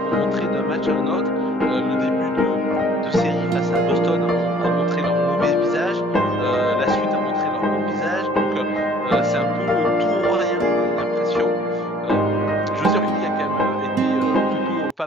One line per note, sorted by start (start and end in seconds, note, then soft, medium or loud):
0.00 0.13 G3 medium
0.00 0.12 C4 medium
0.00 0.13 D4 medium
0.00 0.12 D#4 medium
0.00 0.45 A#4 medium
0.00 0.14 C5 medium
0.00 0.13 D5 medium
0.00 0.13 D#5 medium
0.00 0.13 F5 medium
0.00 0.45 G5 medium
0.11 3.10 C2 medium
0.11 3.10 C3 medium
0.11 0.75 G#3 medium
0.11 0.75 C4 medium
0.11 0.75 D#4 medium
0.11 2.74 G#4 medium
0.11 0.75 A#4 medium
0.11 2.35 D#5 medium
0.86 1.50 G#3 medium
0.86 1.50 C4 medium
0.86 1.50 D#4 medium
0.86 1.51 A#4 medium
1.60 2.26 G#3 medium
1.60 2.26 C4 medium
1.60 2.26 D#4 medium
1.60 2.26 A#4 medium
2.37 3.02 G#3 medium
2.37 3.02 C4 medium
2.37 3.02 D#4 medium
2.37 3.03 A#4 medium
2.37 2.73 D#5 medium
2.70 2.77 D5 medium
2.76 3.17 D#5 medium
2.76 3.11 G5 medium
3.13 6.10 A#1 medium
3.13 6.10 A#2 soft
3.13 3.77 F3 medium
3.13 3.78 A#3 medium
3.13 3.78 D4 medium
3.13 3.16 A#4 medium
3.17 3.73 A#4 medium
3.17 3.72 D5 medium
3.17 3.68 F5 medium
3.52 6.10 F4 medium
3.74 6.31 G#4 soft
3.74 3.89 A#4 medium
3.74 4.27 D5 medium
3.74 4.30 F5 medium
3.90 4.53 F3 medium
3.90 4.53 A#3 medium
3.90 4.53 D4 medium
3.90 4.28 A#4 medium
4.29 5.41 F4 medium
4.29 5.38 A#4 medium
4.29 4.99 D5 medium
4.63 5.27 F3 medium
4.63 5.27 A#3 medium
4.63 5.28 D4 medium
4.63 5.28 C5 medium
5.04 5.40 D5 medium
5.38 6.02 F3 medium
5.38 6.02 A#3 medium
5.38 6.03 D4 medium
5.38 6.03 A#4 medium
5.38 6.18 D5 medium
5.43 6.12 F4 medium
6.14 9.07 G#1 medium
6.14 9.07 G#2 medium
6.14 6.77 G#3 medium
6.14 6.77 D#4 medium
6.14 6.77 G4 medium
6.14 6.78 C5 medium
6.53 6.87 D#5 medium
6.86 7.50 G#3 medium
6.86 7.50 D#4 medium
6.86 7.51 G4 medium
6.86 6.90 C5 medium
6.86 8.71 G5 medium
6.91 7.62 C5 medium
6.91 8.71 D#5 medium
7.62 8.25 G#3 medium
7.62 8.25 D#4 medium
7.62 8.25 G4 medium
7.62 8.26 C5 medium
8.35 8.99 G#3 medium
8.35 8.99 D#4 medium
8.35 8.99 G4 medium
8.35 8.99 C5 medium
8.76 9.09 D#5 medium
9.11 12.05 A#1 medium
9.11 12.06 A#2 medium
9.11 9.74 A#3 medium
9.11 9.74 D4 medium
9.11 9.74 F4 medium
9.11 9.68 A#4 medium
9.11 9.68 D5 medium
9.11 9.66 F5 loud
9.68 10.23 A#4 medium
9.68 9.83 D5 medium
9.68 10.25 F5 medium
9.84 10.48 A#3 medium
9.84 10.48 D4 medium
9.84 10.24 F4 medium
9.84 10.22 D5 medium
10.23 10.59 F4 medium
10.23 11.36 A#4 medium
10.23 10.97 D5 medium
10.60 11.23 A#3 medium
10.60 11.23 D4 medium
10.60 11.23 F4 medium
10.60 11.24 G#4 medium
10.60 12.43 D5 soft
10.98 11.34 D5 medium
11.35 11.98 A#3 medium
11.35 11.98 D4 medium
11.35 11.99 F4 medium
11.35 12.07 A#4 medium
11.35 12.12 D5 medium
12.10 14.90 G#1 medium
12.10 14.90 G#2 medium
12.10 12.73 G#3 medium
12.10 12.73 D#4 medium
12.10 12.73 G4 medium
12.10 12.48 C5 medium
12.48 12.86 D#5 medium
12.83 13.47 G#3 medium
12.83 14.90 G#3 soft
12.83 13.48 D#4 medium
12.83 13.48 G4 medium
12.83 13.48 C5 medium
12.83 14.70 D#5 medium
12.83 14.69 G5 medium
13.08 13.96 C4 soft
13.58 14.23 G#3 medium
13.58 14.23 D#4 medium
13.58 14.23 G4 medium
13.58 14.23 C5 medium
13.97 14.90 C4 medium
14.21 14.90 D#4 soft
14.34 14.90 G#3 medium
14.34 14.90 D#4 medium
14.34 14.90 G4 medium
14.34 14.90 C5 medium